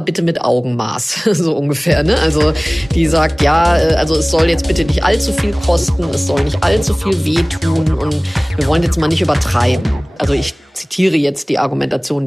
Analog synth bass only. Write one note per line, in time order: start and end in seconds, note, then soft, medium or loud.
2.16 2.36 C#2 medium
2.66 2.85 G#1 loud
3.16 3.35 C#2 medium
3.65 3.84 C#2 medium
4.15 4.34 C#2 loud
4.64 4.84 G#1 medium
5.14 5.33 C#2 medium
5.64 5.83 C#2 medium
6.13 6.32 F#2 loud
6.63 6.82 C#2 medium
7.12 7.32 F#2 medium
7.62 7.81 F#2 medium
8.11 8.31 F#2 loud
8.61 8.80 C#2 medium
9.11 9.30 F#2 medium
9.60 9.79 F#2 medium
9.85 10.00 C#2 loud
10.24 10.47 C#2 loud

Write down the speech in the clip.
bitte mit Augenmaß, so ungefähr. Ne? Also die sagt ja, äh, also es soll jetzt bitte nicht allzu viel kosten, es soll nicht allzu viel wehtun und wir wollen jetzt mal nicht übertreiben. Also ich zitiere jetzt die Argumentation